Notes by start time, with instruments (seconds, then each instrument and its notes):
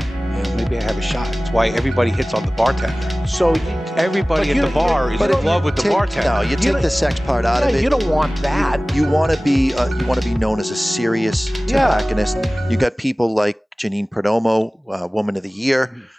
Already playing: sub bass B1, analog synth pad E3 F#3 F#4 F#5 G#5, felt piano C#4, synth texture E5
0.00 kick, snare, closed hi-hat
0.36 marimba B4
0.43 marimba B4, closed hi-hat
0.59 closed hi-hat
0.66 sub bass F#1, kick
0.81 closed hi-hat
0.89 closed hi-hat
1.11 snare
1.25 closed hi-hat
1.33 closed hi-hat
1.78 sub bass F#2, kick, snare, closed hi-hat
1.91 claves
2.14 kick, claves
2.22 closed hi-hat
2.36 closed hi-hat
2.44 kick
2.58 closed hi-hat
2.66 sub bass B1, closed hi-hat
2.80 claves
2.88 snare, claves
3.02 closed hi-hat
3.10 closed hi-hat
3.25 kick
3.33 sub bass A1, felt piano F#4
3.53 sub bass C#2, felt piano A4, kick, snare, closed hi-hat
3.65 felt piano B4
3.99 closed hi-hat
4.13 closed hi-hat
4.22 sub bass F#1, kick
4.36 closed hi-hat
4.44 closed hi-hat
4.65 felt piano E4, snare
4.80 closed hi-hat
4.85 felt piano G#4, closed hi-hat
5.23 marimba C#5
5.33 sub bass F#2, kick, snare, closed hi-hat
5.46 claves
5.69 kick, claves
5.77 felt piano E4, closed hi-hat
5.91 closed hi-hat
5.99 kick
6.13 closed hi-hat
6.21 sub bass B1, closed hi-hat
6.35 claves
6.44 snare, claves
6.58 closed hi-hat
6.66 closed hi-hat
6.79 marimba C#5, kick
7.11 kick, snare, closed hi-hat
7.55 felt piano C#4, closed hi-hat
7.69 marimba A4, closed hi-hat
7.78 sub bass F#1, kick
7.91 closed hi-hat
8.00 closed hi-hat
8.22 snare
8.36 closed hi-hat
8.44 closed hi-hat
8.89 sub bass F#2, felt piano F#4, kick, snare, closed hi-hat
9.03 claves
9.08 felt piano A4
9.25 kick, claves
9.33 closed hi-hat
9.47 closed hi-hat
9.55 kick
9.69 closed hi-hat
9.77 sub bass B1, closed hi-hat
9.91 claves
10.00 snare, claves
10.13 closed hi-hat
10.22 closed hi-hat
10.36 kick
11.32 sub bass F#1, analog synth pad F#3, synth texture A5, kick
11.47 analog synth pad F#5, closed hi-hat
11.55 closed hi-hat, cabasa
11.60 analog synth pad E3
11.77 felt piano D#4, snare
11.91 closed hi-hat
11.97 felt piano F#4, closed hi-hat, cabasa
12.21 felt piano F#4
12.36 marimba C#5
12.44 sub bass F#2, kick, snare, closed hi-hat, cabasa
12.57 claves
12.80 kick, claves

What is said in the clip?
you know, maybe I have a shot. It's why everybody hits on the bartender. So you, Everybody at you- the bar you- is in love with the bartender. No, you take the sex part out yeah, of it. you don't want that. You, want to be uh, you want to be known as a serious Yeah. tobacconist. You got people like Janine Perdomo, uh, Woman of the Year,